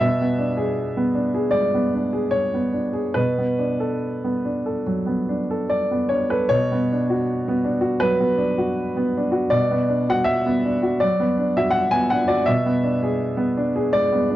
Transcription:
0.00 1.50 B2 medium
0.00 1.52 E5 loud
0.21 0.51 B3 soft
0.39 0.69 D4 soft
0.57 1.19 G#4 medium
0.97 1.27 B3 medium
1.15 1.46 D4 soft
1.34 1.66 G#4 soft
1.51 1.85 G#3 soft
1.51 2.33 D5 medium
1.74 2.06 B3 soft
1.94 2.26 D4 soft
2.13 2.79 G#4 soft
2.31 3.16 C#5 medium
2.54 2.87 B3 soft
2.74 3.08 D4 soft
2.93 3.16 G#4 soft
3.14 4.81 B2 medium
3.14 6.10 B4 medium
3.38 3.72 B3 soft
3.59 3.93 D4 soft
3.80 4.48 A4 soft
4.24 4.57 B3 soft
4.45 4.78 D4 soft
4.66 4.99 A4 soft
4.86 5.20 F#3 soft
5.06 5.40 B3 soft
5.29 5.62 D4 soft
5.51 6.16 A4 soft
5.70 6.11 D5 medium
5.91 6.24 B3 soft
6.09 6.43 D4 soft
6.09 6.30 C#5 medium
6.30 6.50 A4 soft
6.30 6.51 B4 medium
6.49 7.99 B2 medium
6.49 8.02 C#5 loud
6.72 7.02 B3 medium
6.92 7.22 D4 soft
7.10 7.70 F#4 medium
7.48 7.77 B3 medium
7.64 7.95 D4 soft
7.81 8.13 F#4 medium
8.00 8.32 F#3 soft
8.00 9.51 B4 medium
8.20 8.51 B3 soft
8.38 8.69 D4 medium
8.58 9.18 F#4 soft
8.97 9.27 B3 soft
9.17 9.46 D4 soft
9.32 9.63 F#4 medium
9.50 10.97 B2 medium
9.50 10.07 D5 medium
9.71 10.01 B3 medium
9.89 10.19 D4 soft
10.09 10.68 F#4 medium
10.09 10.28 F#5 loud
10.24 11.00 E5 loud
10.46 10.76 B3 medium
10.65 10.95 D4 soft
10.83 11.13 F#4 medium
11.00 11.32 F#3 soft
11.00 11.56 D5 medium
11.20 11.50 B3 soft
11.38 11.68 D4 medium
11.57 12.15 F#4 medium
11.57 11.75 E5 medium
11.71 11.91 F#5 loud
11.91 12.22 B3 soft
11.91 12.11 G#5 loud
12.10 12.41 D4 soft
12.10 12.29 F#5 medium
12.28 12.48 F#4 medium
12.28 12.47 D5 medium
12.46 13.90 B2 medium
12.46 13.94 E5 loud
12.66 12.95 B3 soft
12.83 13.13 D4 soft
13.03 13.62 G#4 medium
13.37 13.68 B3 medium
13.57 13.87 D4 medium
13.76 14.06 G#4 medium
13.93 14.23 G#3 medium
13.93 14.36 D5 loud
14.12 14.36 B3 soft
14.30 14.36 D4 soft

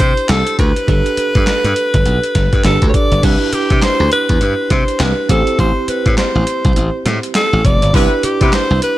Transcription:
0.00 0.12 C3 medium
0.00 0.54 D4 medium
0.00 0.55 E4 medium
0.00 0.55 G4 medium
0.00 0.31 C5 loud
0.00 0.56 C5 medium
0.00 kick medium
0.00 closed hi-hat medium
0.17 closed hi-hat medium
0.29 0.42 C2 medium
0.29 0.59 A4 medium
0.29 snare loud
0.29 clap medium
0.29 closed hi-hat medium
0.47 closed hi-hat medium
0.59 0.71 D2 medium
0.59 2.61 B4 loud
0.59 kick loud
0.59 closed hi-hat medium
0.76 closed hi-hat medium
0.87 1.01 G1 loud
0.87 2.61 D4 medium
0.87 2.61 G4 medium
0.87 2.61 A4 medium
0.87 2.62 B4 medium
0.87 kick loud
0.87 closed hi-hat medium
1.06 closed hi-hat soft
1.17 muted slap bass stroke soft
1.17 closed hi-hat medium
1.35 1.44 G2 medium
1.35 kick loud
1.35 closed hi-hat medium
1.47 snare loud
1.47 clap medium
1.47 closed hi-hat medium
1.64 1.73 G2 medium
1.64 closed hi-hat medium
1.76 closed hi-hat medium
1.94 2.02 G1 medium
1.94 kick loud
1.94 closed hi-hat medium
2.05 2.18 B1 medium
2.05 closed hi-hat medium
2.23 closed hi-hat medium
2.35 2.48 G1 medium
2.35 kick medium
2.35 snare medium
2.35 closed hi-hat medium
2.53 2.61 G2 medium
2.53 kick loud
2.53 closed hi-hat medium
2.64 2.77 G1 medium
2.64 3.21 D4 medium
2.64 3.23 G4 medium
2.64 3.24 A4 medium
2.64 2.87 A4 medium
2.64 3.24 B4 medium
2.64 snare loud
2.64 clap medium
2.64 closed hi-hat medium
2.82 2.90 D2 medium
2.82 kick medium
2.82 closed hi-hat medium
2.89 2.96 C#5 medium
2.94 3.26 D5 loud
2.94 kick loud
2.94 closed hi-hat medium
3.11 3.20 G1 medium
3.11 closed hi-hat medium
3.22 3.36 C2 loud
3.22 5.25 D4 medium
3.22 5.25 E4 medium
3.22 5.26 G4 medium
3.22 3.55 B4 loud
3.22 5.26 B4 medium
3.22 kick loud
3.22 closed hi-hat medium
3.22 crash medium
3.53 3.85 G4 medium
3.53 muted slap bass stroke soft
3.53 closed hi-hat medium
3.70 3.79 C3 medium
3.70 kick medium
3.70 closed hi-hat medium
3.82 4.12 C5 loud
3.82 snare loud
3.82 clap medium
3.82 closed hi-hat medium
4.00 4.08 D2 medium
4.12 4.73 B4 loud
4.12 closed hi-hat medium
4.29 4.38 E2 medium
4.29 kick medium
4.29 closed hi-hat medium
4.41 4.53 G2 medium
4.41 closed hi-hat medium
4.70 4.83 C3 loud
4.70 5.03 C5 loud
4.70 kick medium
4.70 snare medium
4.70 closed hi-hat medium
4.88 closed hi-hat soft
5.00 5.12 C2 loud
5.00 5.30 B4 loud
5.00 snare loud
5.00 clap medium
5.00 closed hi-hat medium
5.29 5.42 A1 loud
5.29 7.60 C4 medium
5.29 7.61 E4 medium
5.29 7.61 G4 medium
5.29 5.57 A4 medium
5.29 7.61 C5 medium
5.29 kick loud
5.29 closed hi-hat medium
5.47 closed hi-hat medium
5.59 5.71 A1 loud
5.59 5.91 C5 loud
5.59 kick medium
5.59 closed hi-hat medium
5.88 6.18 B4 medium
5.88 muted slap bass stroke soft
5.88 closed hi-hat medium
6.06 6.14 A2 medium
6.06 kick loud
6.06 closed hi-hat medium
6.18 7.05 C5 medium
6.18 snare loud
6.18 clap medium
6.18 closed hi-hat medium
6.35 6.44 A1 medium
6.47 closed hi-hat medium
6.65 6.73 C2 medium
6.65 kick loud
6.65 closed hi-hat medium
6.76 6.89 A1 medium
6.76 closed hi-hat medium
7.06 7.18 A2 loud
7.06 snare medium
7.06 closed hi-hat medium
7.23 closed hi-hat soft
7.35 7.67 A4 loud
7.35 snare loud
7.35 clap medium
7.35 closed hi-hat medium
7.53 7.61 A1 medium
7.65 7.77 F1 medium
7.65 7.96 D5 medium
7.65 kick loud
7.65 closed hi-hat medium
7.82 7.91 G1 medium
7.82 closed hi-hat medium
7.93 8.06 C2 loud
7.93 8.12 B3 medium
7.93 8.12 C4 medium
7.93 8.98 D4 medium
7.93 8.12 E4 medium
7.93 8.98 E4 medium
7.93 8.12 G4 medium
7.93 8.98 G4 medium
7.93 8.12 B4 loud
7.93 8.26 B4 loud
7.93 8.98 B4 medium
7.93 kick loud
7.93 closed hi-hat medium
8.23 8.55 G4 medium
8.23 muted slap bass stroke soft
8.23 closed hi-hat medium
8.41 8.49 C3 medium
8.41 8.53 B3 medium
8.41 8.53 C4 medium
8.41 8.53 E4 medium
8.41 8.53 G4 medium
8.41 8.53 B4 medium
8.41 kick loud
8.41 closed hi-hat medium
8.53 8.83 C5 loud
8.53 snare loud
8.53 clap medium
8.53 closed hi-hat medium
8.71 8.79 C2 medium
8.82 8.98 B4 loud
8.82 closed hi-hat medium

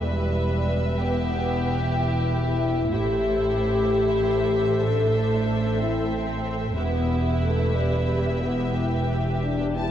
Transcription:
0.00 2.88 E1 soft
0.00 2.89 E2 soft
0.00 0.99 G3 medium
0.00 2.89 B4 soft
0.00 0.98 B4 soft
0.00 2.89 E5 soft
0.99 1.79 B3 medium
0.99 2.93 G4 medium
1.96 2.91 E4 medium
2.91 6.77 A1 soft
2.91 6.78 A2 soft
2.91 4.81 E4 soft
2.91 4.86 G4 medium
2.91 6.74 A4 soft
2.91 6.74 C5 soft
2.91 6.74 E5 soft
4.83 5.79 D4 soft
4.83 5.80 A4 medium
5.81 6.78 C4 soft
5.81 6.13 E4 medium
6.77 9.90 E1 soft
6.77 9.90 E2 soft
6.77 7.39 B3 medium
6.77 8.73 E4 soft
6.77 9.90 G4 soft
6.77 9.90 B4 soft
6.77 9.64 E5 soft
7.42 7.75 A3 soft
7.75 8.42 G3 medium
8.42 8.76 B3 soft
8.76 9.41 E4 soft
8.76 9.90 G4 soft
9.42 9.73 D4 soft
9.75 9.90 E4 soft
9.75 9.90 A5 soft

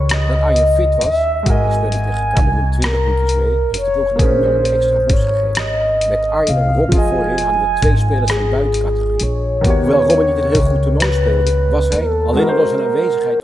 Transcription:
0.00 0.97 C#2 medium
0.00 1.40 D#3 medium
0.00 1.42 C#4 medium
0.00 1.43 F#4 medium
0.00 1.44 G4 medium
0.00 1.45 B4 medium
0.00 0.15 C#5 medium
0.09 1.03 D#5 medium
0.09 cross-stick medium
0.09 closed hi-hat medium
0.56 closed hi-hat soft
1.01 1.43 D#2 medium
1.01 1.52 E5 loud
1.01 closed hi-hat medium
1.43 4.13 G#3 medium
1.43 4.15 F#4 medium
1.43 kick medium
1.43 closed hi-hat medium
1.47 2.34 G#1 medium
1.47 4.16 A#4 medium
1.47 2.84 G#5 loud
1.52 4.18 D#5 medium
1.92 closed hi-hat soft
2.37 3.75 C2 medium
2.37 kick medium
2.37 closed hi-hat medium
2.82 3.71 A#4 medium
2.82 cross-stick medium
2.82 closed hi-hat medium
3.29 closed hi-hat soft
3.74 4.16 F1 medium
3.74 4.24 C#5 loud
3.74 closed hi-hat medium
4.16 6.86 A#3 medium
4.16 6.88 G#4 medium
4.16 kick loud
4.16 closed hi-hat medium
4.20 5.06 A#1 medium
4.20 6.89 A#4 soft
4.20 5.15 C5 loud
4.25 6.91 C#4 medium
4.65 closed hi-hat soft
5.10 6.42 G#1 medium
5.10 5.61 C#5 medium
5.10 kick medium
5.10 closed hi-hat medium
5.55 cross-stick medium
5.55 closed hi-hat medium
5.59 6.51 D#5 medium
6.01 closed hi-hat medium
6.47 6.93 C2 medium
6.47 6.93 F5 medium
6.47 closed hi-hat medium
6.89 7.79 F1 loud
6.89 9.59 F3 medium
6.89 9.60 F4 medium
6.89 kick loud
6.89 closed hi-hat medium
6.94 9.62 G#4 soft
6.94 9.63 D#5 medium
6.94 8.32 G#5 loud
7.38 closed hi-hat soft
7.82 9.15 G#1 medium
7.82 kick medium
7.82 closed hi-hat medium
8.28 9.24 G#4 medium
8.28 cross-stick medium
8.28 closed hi-hat medium
8.74 closed hi-hat soft
9.20 9.61 A#1 medium
9.20 11.04 C#5 loud
9.20 closed hi-hat medium
9.61 10.52 D#2 medium
9.61 12.31 D#3 medium
9.61 12.32 B3 medium
9.61 kick loud
9.61 closed hi-hat medium
9.65 12.34 F#4 medium
9.65 12.35 G4 medium
9.70 12.36 C#5 medium
10.10 closed hi-hat soft
10.55 11.88 C#2 medium
10.55 kick medium
10.55 closed hi-hat medium
11.00 11.97 B4 medium
11.00 cross-stick medium
11.00 closed hi-hat medium
11.47 closed hi-hat soft
11.92 12.34 D#2 medium
11.92 12.41 A4 medium
11.92 closed hi-hat medium
12.33 13.40 G#3 medium
12.33 13.40 F#4 medium
12.39 13.40 A#4 medium
12.39 12.46 B4 soft
12.49 13.40 C5 medium

